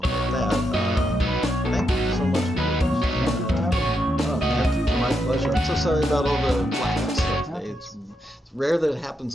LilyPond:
<<
  \new Staff \with { instrumentName = "Clean electric guitar" } { \time 4/4 \key b \mixolydian \tempo 4 = 130 cis''4. dis''8 \tuplet 3/2 { dis''4 b'8 } cis''8 a'8 | fis'8 gis'8 a'8 b'8 cis''4. r8 | cis''4 r8 dis''8 \tuplet 3/2 { dis''4 b'8~ } b'8. cis''16 | fis''2.~ fis''8 cis''8 |
r1 | }
  \new Staff \with { instrumentName = "Overdriven electric guitar" } { \time 4/4 \key b \mixolydian <fis b dis'>8 <fis b>8 <fis b>8 <fis b dis'>8 <fis b>8 <fis b dis'>8 <fis b>8 <fis b>8 | <fis b dis'>8 <fis b>8 <fis b>8 <fis b dis'>8 <fis b>8 <fis b dis'>8 <fis b>8 <fis b>8 | <a cis' fis'>8 <a cis'>8 <a cis'>8 <a cis' fis'>8 <a cis'>8 <a cis' fis'>8 <a cis'>8 <a cis'>8 | <a cis' fis'>8 <a cis'>8 <a cis'>8 <a cis' fis'>8 <a cis'>8 <a cis' fis'>8 <a cis'>8 <a cis' fis'>8 |
r1 | }
  \new Staff \with { instrumentName = "Fingered electric bass" } { \clef bass \time 4/4 \key b \mixolydian b,,8. gis,,8. fis,8. b,,8. b,,8. fis,16 | gis,,8. fis,8. dis,8. b,16 r16 b,,8 r16 fis,8 | a,,8. dis,8. cis,8. a,,8. a,,8. cis,16 | dis,8. cis,8. b,,8. a,16 r16 a,,8 r16 fis,,8 |
r1 | }
  \new DrumStaff \with { instrumentName = "Drums" } \drummode { \time 4/4 <hho bd>4 <hho sn>4 <hho bd>8 bd8 <hho sn>4 | <hho bd>4 <hho sn>4 <hho bd>8 bd8 <hho sn>8 bd8 | <hho bd>4 <hho sn>4 <hho bd>8 bd8 <hho sn>4 | <hho bd>4 <hho sn>4 <bd sn>8 sn8 sn16 sn16 <cymc bd>8 |
r4 r4 r4 r4 | }
>>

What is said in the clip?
about that. Um, thank you so much for doing this, Sean. Thank you Uh, for having me. Oh man, Thank you my having pleasure. I'm so sorry about all the blackout stuff today. It's, it's rare that it happens